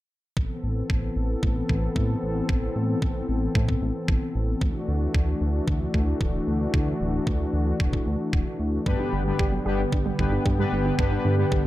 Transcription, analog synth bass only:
0, 0, Header, 1, 2, 480
1, 0, Start_track
1, 0, Tempo, 530973
1, 332, Time_signature, 4, 2, 24, 8
1, 10545, End_track
2, 0, Start_track
2, 0, Title_t, "Analog synth bass"
2, 0, Program_c, 0, 38
2, 332, Note_on_c, 0, 33, 95
2, 420, Note_off_c, 0, 33, 0
2, 572, Note_on_c, 0, 33, 76
2, 749, Note_off_c, 0, 33, 0
2, 812, Note_on_c, 0, 33, 78
2, 989, Note_off_c, 0, 33, 0
2, 1050, Note_on_c, 0, 33, 89
2, 1228, Note_off_c, 0, 33, 0
2, 1292, Note_on_c, 0, 33, 98
2, 1469, Note_off_c, 0, 33, 0
2, 1531, Note_on_c, 0, 33, 96
2, 1709, Note_off_c, 0, 33, 0
2, 1771, Note_on_c, 0, 45, 90
2, 1949, Note_off_c, 0, 45, 0
2, 2012, Note_on_c, 0, 33, 83
2, 2189, Note_off_c, 0, 33, 0
2, 2251, Note_on_c, 0, 33, 80
2, 2429, Note_off_c, 0, 33, 0
2, 2492, Note_on_c, 0, 45, 91
2, 2669, Note_off_c, 0, 45, 0
2, 2731, Note_on_c, 0, 33, 99
2, 2909, Note_off_c, 0, 33, 0
2, 2974, Note_on_c, 0, 33, 86
2, 3150, Note_off_c, 0, 33, 0
2, 3211, Note_on_c, 0, 45, 95
2, 3389, Note_off_c, 0, 45, 0
2, 3453, Note_on_c, 0, 33, 102
2, 3541, Note_off_c, 0, 33, 0
2, 3692, Note_on_c, 0, 33, 75
2, 3780, Note_off_c, 0, 33, 0
2, 3936, Note_on_c, 0, 33, 86
2, 4111, Note_off_c, 0, 33, 0
2, 4171, Note_on_c, 0, 38, 93
2, 4260, Note_off_c, 0, 38, 0
2, 4413, Note_on_c, 0, 38, 80
2, 4590, Note_off_c, 0, 38, 0
2, 4650, Note_on_c, 0, 38, 80
2, 4828, Note_off_c, 0, 38, 0
2, 4892, Note_on_c, 0, 38, 92
2, 5069, Note_off_c, 0, 38, 0
2, 5130, Note_on_c, 0, 38, 103
2, 5308, Note_off_c, 0, 38, 0
2, 5371, Note_on_c, 0, 38, 95
2, 5548, Note_off_c, 0, 38, 0
2, 5611, Note_on_c, 0, 26, 85
2, 5788, Note_off_c, 0, 26, 0
2, 5853, Note_on_c, 0, 38, 85
2, 6030, Note_off_c, 0, 38, 0
2, 6092, Note_on_c, 0, 38, 80
2, 6269, Note_off_c, 0, 38, 0
2, 6330, Note_on_c, 0, 26, 90
2, 6508, Note_off_c, 0, 26, 0
2, 6571, Note_on_c, 0, 38, 94
2, 6749, Note_off_c, 0, 38, 0
2, 6810, Note_on_c, 0, 38, 86
2, 6988, Note_off_c, 0, 38, 0
2, 7052, Note_on_c, 0, 26, 94
2, 7229, Note_off_c, 0, 26, 0
2, 7290, Note_on_c, 0, 38, 99
2, 7380, Note_off_c, 0, 38, 0
2, 7531, Note_on_c, 0, 26, 84
2, 7620, Note_off_c, 0, 26, 0
2, 7770, Note_on_c, 0, 38, 88
2, 7948, Note_off_c, 0, 38, 0
2, 8011, Note_on_c, 0, 31, 94
2, 8100, Note_off_c, 0, 31, 0
2, 8251, Note_on_c, 0, 31, 78
2, 8428, Note_off_c, 0, 31, 0
2, 8492, Note_on_c, 0, 31, 79
2, 8669, Note_off_c, 0, 31, 0
2, 8731, Note_on_c, 0, 31, 87
2, 8908, Note_off_c, 0, 31, 0
2, 8972, Note_on_c, 0, 31, 98
2, 9149, Note_off_c, 0, 31, 0
2, 9212, Note_on_c, 0, 31, 94
2, 9389, Note_off_c, 0, 31, 0
2, 9453, Note_on_c, 0, 43, 90
2, 9629, Note_off_c, 0, 43, 0
2, 9694, Note_on_c, 0, 31, 84
2, 9870, Note_off_c, 0, 31, 0
2, 9933, Note_on_c, 0, 31, 81
2, 10110, Note_off_c, 0, 31, 0
2, 10171, Note_on_c, 0, 43, 91
2, 10349, Note_off_c, 0, 43, 0
2, 10412, Note_on_c, 0, 31, 96
2, 10545, Note_off_c, 0, 31, 0
2, 10545, End_track
0, 0, End_of_file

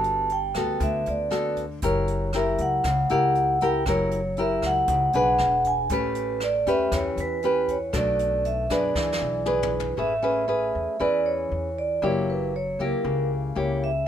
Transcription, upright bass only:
0, 0, Header, 1, 2, 480
1, 0, Start_track
1, 0, Tempo, 509771
1, 1721, Time_signature, 4, 2, 24, 8
1, 13254, End_track
2, 0, Start_track
2, 0, Title_t, "Upright bass"
2, 0, Program_c, 0, 32
2, 0, Note_on_c, 0, 31, 97
2, 482, Note_off_c, 0, 31, 0
2, 520, Note_on_c, 0, 38, 79
2, 744, Note_off_c, 0, 38, 0
2, 754, Note_on_c, 0, 38, 96
2, 981, Note_off_c, 0, 38, 0
2, 1010, Note_on_c, 0, 38, 87
2, 1688, Note_off_c, 0, 38, 0
2, 1719, Note_on_c, 0, 30, 95
2, 2401, Note_off_c, 0, 30, 0
2, 2436, Note_on_c, 0, 37, 75
2, 2661, Note_off_c, 0, 37, 0
2, 2678, Note_on_c, 0, 37, 94
2, 2902, Note_off_c, 0, 37, 0
2, 2925, Note_on_c, 0, 37, 93
2, 3604, Note_off_c, 0, 37, 0
2, 3633, Note_on_c, 0, 30, 94
2, 4318, Note_off_c, 0, 30, 0
2, 4353, Note_on_c, 0, 37, 74
2, 4578, Note_off_c, 0, 37, 0
2, 4595, Note_on_c, 0, 37, 97
2, 4819, Note_off_c, 0, 37, 0
2, 4840, Note_on_c, 0, 35, 90
2, 5062, Note_off_c, 0, 35, 0
2, 5082, Note_on_c, 0, 28, 97
2, 5525, Note_off_c, 0, 28, 0
2, 5555, Note_on_c, 0, 33, 94
2, 6237, Note_off_c, 0, 33, 0
2, 6276, Note_on_c, 0, 40, 81
2, 6499, Note_off_c, 0, 40, 0
2, 6514, Note_on_c, 0, 40, 100
2, 6738, Note_off_c, 0, 40, 0
2, 6752, Note_on_c, 0, 40, 88
2, 7436, Note_off_c, 0, 40, 0
2, 7472, Note_on_c, 0, 35, 100
2, 8156, Note_off_c, 0, 35, 0
2, 8191, Note_on_c, 0, 42, 77
2, 8416, Note_off_c, 0, 42, 0
2, 8433, Note_on_c, 0, 40, 95
2, 8657, Note_off_c, 0, 40, 0
2, 8679, Note_on_c, 0, 35, 87
2, 9359, Note_off_c, 0, 35, 0
2, 9390, Note_on_c, 0, 33, 89
2, 10075, Note_off_c, 0, 33, 0
2, 10122, Note_on_c, 0, 40, 72
2, 10230, Note_off_c, 0, 40, 0
2, 10361, Note_on_c, 0, 40, 92
2, 10805, Note_off_c, 0, 40, 0
2, 10841, Note_on_c, 0, 40, 83
2, 11285, Note_off_c, 0, 40, 0
2, 11318, Note_on_c, 0, 30, 95
2, 12001, Note_off_c, 0, 30, 0
2, 12044, Note_on_c, 0, 37, 76
2, 12152, Note_off_c, 0, 37, 0
2, 12282, Note_on_c, 0, 37, 92
2, 12727, Note_off_c, 0, 37, 0
2, 12771, Note_on_c, 0, 37, 84
2, 13212, Note_off_c, 0, 37, 0
2, 13254, End_track
0, 0, End_of_file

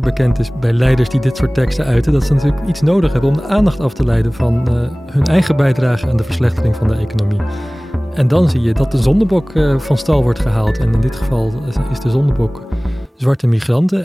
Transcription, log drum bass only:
0, 0, Header, 1, 2, 480
1, 0, Start_track
1, 0, Tempo, 545455
1, 27, Time_signature, 4, 2, 24, 8
1, 11488, End_track
2, 0, Start_track
2, 0, Title_t, "Log drum bass"
2, 0, Program_c, 0, 39
2, 28, Note_on_c, 0, 30, 112
2, 238, Note_off_c, 0, 30, 0
2, 268, Note_on_c, 0, 30, 107
2, 688, Note_off_c, 0, 30, 0
2, 749, Note_on_c, 0, 30, 99
2, 1169, Note_off_c, 0, 30, 0
2, 1227, Note_on_c, 0, 33, 92
2, 1437, Note_off_c, 0, 33, 0
2, 1467, Note_on_c, 0, 30, 104
2, 1677, Note_off_c, 0, 30, 0
2, 1707, Note_on_c, 0, 33, 85
2, 1817, Note_off_c, 0, 33, 0
2, 1834, Note_on_c, 0, 33, 98
2, 1934, Note_off_c, 0, 33, 0
2, 1948, Note_on_c, 0, 30, 115
2, 2158, Note_off_c, 0, 30, 0
2, 2190, Note_on_c, 0, 30, 101
2, 2609, Note_off_c, 0, 30, 0
2, 2669, Note_on_c, 0, 30, 100
2, 3089, Note_off_c, 0, 30, 0
2, 3149, Note_on_c, 0, 30, 95
2, 3358, Note_off_c, 0, 30, 0
2, 3513, Note_on_c, 0, 33, 91
2, 3614, Note_off_c, 0, 33, 0
2, 3628, Note_on_c, 0, 33, 93
2, 3838, Note_off_c, 0, 33, 0
2, 3869, Note_on_c, 0, 38, 113
2, 4078, Note_off_c, 0, 38, 0
2, 4109, Note_on_c, 0, 38, 98
2, 4529, Note_off_c, 0, 38, 0
2, 4588, Note_on_c, 0, 38, 102
2, 5068, Note_on_c, 0, 40, 96
2, 5081, Note_off_c, 0, 38, 0
2, 5278, Note_off_c, 0, 40, 0
2, 5308, Note_on_c, 0, 38, 102
2, 5518, Note_off_c, 0, 38, 0
2, 5549, Note_on_c, 0, 40, 96
2, 5658, Note_off_c, 0, 40, 0
2, 5671, Note_on_c, 0, 40, 94
2, 5773, Note_off_c, 0, 40, 0
2, 5787, Note_on_c, 0, 38, 107
2, 5998, Note_off_c, 0, 38, 0
2, 6027, Note_on_c, 0, 38, 101
2, 6448, Note_off_c, 0, 38, 0
2, 6508, Note_on_c, 0, 38, 101
2, 6928, Note_off_c, 0, 38, 0
2, 6986, Note_on_c, 0, 38, 97
2, 7197, Note_off_c, 0, 38, 0
2, 7351, Note_on_c, 0, 40, 87
2, 7452, Note_off_c, 0, 40, 0
2, 7467, Note_on_c, 0, 40, 99
2, 7677, Note_off_c, 0, 40, 0
2, 7707, Note_on_c, 0, 30, 106
2, 7917, Note_off_c, 0, 30, 0
2, 7947, Note_on_c, 0, 30, 105
2, 8368, Note_off_c, 0, 30, 0
2, 8428, Note_on_c, 0, 30, 101
2, 8848, Note_off_c, 0, 30, 0
2, 8908, Note_on_c, 0, 33, 95
2, 9118, Note_off_c, 0, 33, 0
2, 9149, Note_on_c, 0, 30, 103
2, 9358, Note_off_c, 0, 30, 0
2, 9389, Note_on_c, 0, 33, 86
2, 9497, Note_off_c, 0, 33, 0
2, 9514, Note_on_c, 0, 33, 96
2, 9614, Note_off_c, 0, 33, 0
2, 9629, Note_on_c, 0, 30, 113
2, 9838, Note_off_c, 0, 30, 0
2, 9869, Note_on_c, 0, 30, 106
2, 10289, Note_off_c, 0, 30, 0
2, 10348, Note_on_c, 0, 30, 105
2, 10768, Note_off_c, 0, 30, 0
2, 10828, Note_on_c, 0, 30, 95
2, 11038, Note_off_c, 0, 30, 0
2, 11193, Note_on_c, 0, 33, 92
2, 11294, Note_off_c, 0, 33, 0
2, 11307, Note_on_c, 0, 33, 94
2, 11488, Note_off_c, 0, 33, 0
2, 11488, End_track
0, 0, End_of_file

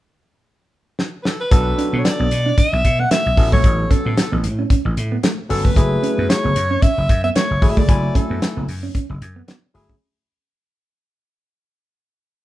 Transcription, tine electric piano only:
0, 0, Header, 1, 2, 480
1, 0, Start_track
1, 0, Tempo, 530973
1, 1370, Time_signature, 4, 2, 24, 8
1, 11248, End_track
2, 0, Start_track
2, 0, Title_t, "Tine electric piano"
2, 0, Program_c, 0, 4
2, 1365, Note_on_c, 0, 54, 97
2, 1368, Note_on_c, 0, 59, 83
2, 1370, Note_on_c, 0, 62, 82
2, 1373, Note_on_c, 0, 69, 98
2, 2067, Note_off_c, 0, 54, 0
2, 2068, Note_off_c, 0, 59, 0
2, 2069, Note_off_c, 0, 62, 0
2, 2070, Note_off_c, 0, 69, 0
2, 3047, Note_on_c, 0, 54, 76
2, 3049, Note_on_c, 0, 59, 68
2, 3051, Note_on_c, 0, 61, 70
2, 3054, Note_on_c, 0, 69, 83
2, 3822, Note_off_c, 0, 54, 0
2, 3823, Note_off_c, 0, 59, 0
2, 3824, Note_off_c, 0, 61, 0
2, 3826, Note_off_c, 0, 69, 0
2, 4967, Note_on_c, 0, 54, 76
2, 4970, Note_on_c, 0, 59, 70
2, 4971, Note_on_c, 0, 61, 70
2, 4974, Note_on_c, 0, 69, 87
2, 5150, Note_off_c, 0, 54, 0
2, 5152, Note_off_c, 0, 59, 0
2, 5153, Note_off_c, 0, 61, 0
2, 5154, Note_off_c, 0, 69, 0
2, 5205, Note_on_c, 0, 54, 74
2, 5207, Note_on_c, 0, 57, 75
2, 5210, Note_on_c, 0, 64, 72
2, 5213, Note_on_c, 0, 68, 87
2, 5906, Note_off_c, 0, 54, 0
2, 5907, Note_off_c, 0, 57, 0
2, 5909, Note_off_c, 0, 64, 0
2, 5910, Note_off_c, 0, 68, 0
2, 6884, Note_on_c, 0, 54, 73
2, 6887, Note_on_c, 0, 57, 68
2, 6888, Note_on_c, 0, 64, 72
2, 6891, Note_on_c, 0, 68, 81
2, 7069, Note_off_c, 0, 54, 0
2, 7070, Note_off_c, 0, 57, 0
2, 7071, Note_off_c, 0, 64, 0
2, 7072, Note_off_c, 0, 68, 0
2, 7126, Note_on_c, 0, 54, 74
2, 7128, Note_on_c, 0, 57, 71
2, 7130, Note_on_c, 0, 64, 74
2, 7133, Note_on_c, 0, 80, 87
2, 7827, Note_off_c, 0, 54, 0
2, 7828, Note_off_c, 0, 57, 0
2, 7829, Note_off_c, 0, 64, 0
2, 7830, Note_off_c, 0, 80, 0
2, 8805, Note_on_c, 0, 54, 83
2, 8808, Note_on_c, 0, 57, 81
2, 8810, Note_on_c, 0, 64, 78
2, 8812, Note_on_c, 0, 68, 93
2, 8989, Note_off_c, 0, 54, 0
2, 8991, Note_off_c, 0, 57, 0
2, 8992, Note_off_c, 0, 64, 0
2, 8993, Note_off_c, 0, 68, 0
2, 11248, End_track
0, 0, End_of_file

